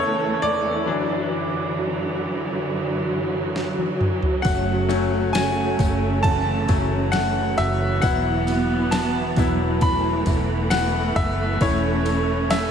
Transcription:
0.00 0.83 E2 medium
0.00 0.82 C#3 medium
0.00 0.83 C#3 medium
0.00 0.82 E3 medium
0.00 4.41 E3 medium
0.00 0.83 A3 medium
0.00 0.83 A3 loud
0.00 0.88 A4 loud
0.00 0.88 C#5 loud
0.42 3.96 D5 loud
0.86 4.41 F#2 medium
0.86 4.41 D3 medium
0.86 1.46 E3 medium
0.86 1.46 F#3 medium
0.86 6.20 F#3 medium
0.86 1.47 D4 medium
3.56 snare medium
3.78 high tom medium
4.00 mid tom loud
4.23 floor tom loud
4.42 5.76 F#1 loud
4.42 4.90 F#2 medium
4.42 8.00 C#3 medium
4.42 4.90 C#3 medium
4.42 4.90 F#3 loud
4.42 8.00 A3 medium
4.42 4.90 A3 loud
4.42 5.36 F#5 medium
4.42 kick loud
4.42 ride medium
4.42 tambourine medium
4.46 4.89 C#4 medium
4.46 4.88 F#4 loud
4.88 5.49 F#3 medium
4.88 5.34 F#3 soft
4.88 5.49 A3 medium
4.88 5.35 A3 medium
4.88 5.49 C#4 medium
4.88 5.35 C#4 medium
4.88 5.35 F#4 medium
4.88 ride medium
4.88 tambourine soft
5.33 5.79 F#2 medium
5.33 5.80 C#3 medium
5.33 5.80 F#3 medium
5.33 5.80 A3 medium
5.33 5.79 C#4 medium
5.33 5.78 F#4 loud
5.33 6.26 G#5 loud
5.33 snare loud
5.33 ride medium
5.33 tambourine loud
5.79 6.65 F#1 loud
5.79 6.23 F#3 soft
5.79 6.24 A3 medium
5.79 6.24 C#4 medium
5.79 6.24 F#4 medium
5.79 kick loud
5.79 ride medium
5.79 tambourine medium
6.23 12.71 E3 medium
6.23 6.69 F#3 medium
6.23 6.69 A3 medium
6.23 6.68 C#4 medium
6.23 6.67 F#4 medium
6.23 7.09 A5 loud
6.23 kick loud
6.23 ride medium
6.68 7.55 F#1 loud
6.68 7.10 F#3 medium
6.68 7.13 F#3 soft
6.68 7.10 A3 medium
6.68 7.14 A3 soft
6.68 7.10 C#4 medium
6.68 7.14 C#4 medium
6.68 7.14 F#4 medium
6.68 kick loud
6.68 ride medium
6.68 tambourine medium
7.12 8.03 F#2 medium
7.12 8.03 C#3 medium
7.12 8.03 F#3 medium
7.12 8.03 A3 medium
7.12 8.04 C#4 loud
7.12 8.04 F#4 loud
7.12 7.59 F#5 loud
7.12 snare loud
7.12 ride medium
7.12 tambourine medium
7.58 8.00 F#1 medium
7.58 8.04 E5 loud
7.58 snare soft
7.58 ride medium
8.02 9.34 E1 loud
8.02 8.48 E3 medium
8.02 11.57 F#3 medium
8.02 8.62 F#3 medium
8.02 9.80 B3 loud
8.02 8.63 B3 medium
8.02 8.48 B3 medium
8.02 8.63 E4 medium
8.02 8.48 E4 loud
8.02 8.47 F#4 loud
8.02 8.88 F#5 loud
8.02 kick loud
8.02 ride medium
8.02 tambourine medium
8.47 8.92 B3 soft
8.47 8.92 E4 medium
8.47 8.93 F#4 medium
8.47 ride medium
8.47 tambourine soft
8.91 9.37 E3 medium
8.91 9.38 B3 medium
8.91 9.38 E4 medium
8.91 9.36 F#4 loud
8.91 9.84 A5 loud
8.91 snare loud
8.91 ride medium
8.91 tambourine loud
9.36 10.23 E1 loud
9.36 9.78 F#3 medium
9.36 9.79 B3 medium
9.36 9.82 B3 medium
9.36 9.79 E4 medium
9.36 9.83 E4 medium
9.36 9.82 F#4 medium
9.36 kick loud
9.36 ride medium
9.36 tambourine medium
9.81 10.27 E3 medium
9.81 12.71 A3 loud
9.81 10.28 B3 medium
9.81 10.27 E4 medium
9.81 10.26 F#4 medium
9.81 10.75 B5 loud
9.81 kick loud
9.81 ride medium
9.81 tambourine soft
10.26 11.12 E1 loud
10.26 10.71 B3 soft
10.26 10.72 E4 medium
10.26 10.72 F#4 medium
10.26 kick loud
10.26 ride medium
10.26 tambourine soft
10.70 11.61 E3 medium
10.70 11.62 B3 medium
10.70 11.62 E4 loud
10.70 11.62 F#4 loud
10.70 11.17 F#5 loud
10.70 snare loud
10.70 ride medium
10.70 tambourine loud
11.16 11.58 F#1 loud
11.16 11.62 E5 loud
11.16 kick loud
11.16 snare soft
11.16 ride medium
11.16 tambourine soft
11.61 12.71 E1 loud
11.61 12.06 E3 medium
11.61 12.71 A3 medium
11.61 12.06 A3 medium
11.61 12.71 C#4 medium
11.61 12.71 C#4 loud
11.61 12.06 C#4 loud
11.61 12.71 E4 medium
11.61 12.05 A4 loud
11.61 12.54 C#5 loud
11.61 kick loud
11.61 ride medium
11.61 tambourine medium
12.05 12.50 A3 soft
12.05 12.51 C#4 medium
12.05 12.51 A4 medium
12.05 ride medium
12.05 tambourine soft
12.50 12.71 E3 medium
12.50 12.71 A3 loud
12.50 12.71 C#4 medium
12.50 12.71 A4 medium
12.50 12.71 E5 loud
12.50 snare loud
12.50 ride medium
12.50 tambourine loud

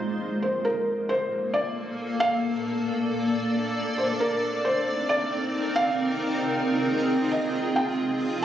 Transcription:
0.42 0.66 C5 medium
0.65 4.84 A#3 medium
0.65 1.11 A#4 medium
0.93 4.22 A4 medium
1.09 1.56 C5 loud
1.54 1.96 D5 loud
1.60 5.77 D5 medium
2.20 3.06 F5 loud
3.98 4.03 C5 medium
4.20 8.44 C4 medium
4.20 4.67 A#4 medium
4.38 6.57 D#4 medium
4.49 6.57 A#4 loud
4.65 5.07 C5 loud
5.09 5.51 D5 loud
5.76 6.61 F5 loud
5.88 7.77 G#4 medium
5.92 8.44 F4 loud
7.31 7.78 D#5 loud
7.76 8.44 A#3 medium
7.76 8.44 G5 loud
8.12 8.44 D5 loud

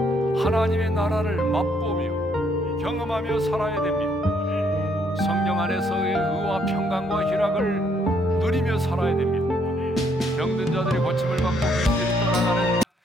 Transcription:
0.00 0.40 F2 medium
0.00 0.46 C3 soft
0.00 0.46 A#3 soft
0.00 0.46 C4 soft
0.00 0.45 G4 medium
0.44 4.21 F2 medium
0.44 1.38 A4 medium
0.92 2.33 D3 soft
1.38 2.80 D4 soft
1.38 2.36 C5 medium
1.87 3.73 F4 soft
2.34 3.28 D3 soft
2.34 3.31 A#4 medium
2.82 3.75 D4 soft
3.29 4.22 D3 soft
3.29 3.78 A4 medium
3.77 4.23 D4 soft
3.77 4.23 D5 medium
4.23 8.02 G2 medium
4.23 5.20 D#5 medium
4.72 6.14 D#3 soft
5.19 6.61 G3 soft
5.19 6.15 G5 loud
5.68 7.54 A#3 soft
6.15 7.09 D#3 soft
6.15 7.12 F5 loud
6.63 7.57 G3 soft
7.11 8.03 D#3 soft
7.11 7.60 D#5 medium
7.58 8.04 G3 soft
7.58 8.08 G4 medium
8.06 11.83 F2 medium
8.06 9.03 A4 medium
8.54 9.95 C3 soft
9.01 10.42 A3 soft
9.01 9.52 G4 medium
9.48 11.35 C4 soft
9.48 10.85 A4 medium
9.96 10.90 C3 soft
9.96 snare soft
9.96 reverse cymbal medium
10.20 snare soft
10.43 11.37 A3 soft
10.67 high tom medium
10.86 10.94 D5 medium
10.91 11.84 C3 soft
10.91 11.62 C5 medium
10.91 mid tom medium
11.38 11.85 A3 soft
11.38 floor tom medium
11.62 11.73 D#5 medium
11.62 floor tom medium
11.86 12.83 A#1 medium
11.86 12.83 A#2 medium
11.86 12.83 F3 medium
11.86 12.83 D4 medium
11.86 12.83 A#4 medium
11.86 12.27 D5 loud
11.86 12.83 A#5 loud
11.86 kick loud
11.86 crash medium
12.10 ride soft
12.27 12.35 D5 medium
12.33 12.83 F3 medium
12.33 12.81 A#3 medium
12.33 12.83 C5 medium
12.33 ride medium
12.33 tambourine medium

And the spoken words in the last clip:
하나님의 나라를 맛보며 경험하며 살아야 됩니다. 성령 안에서의 의와 평강과 희락을 누리며 살아야 됩니다. 병든 자들이 고침을 받고 귀신들이 떠나가는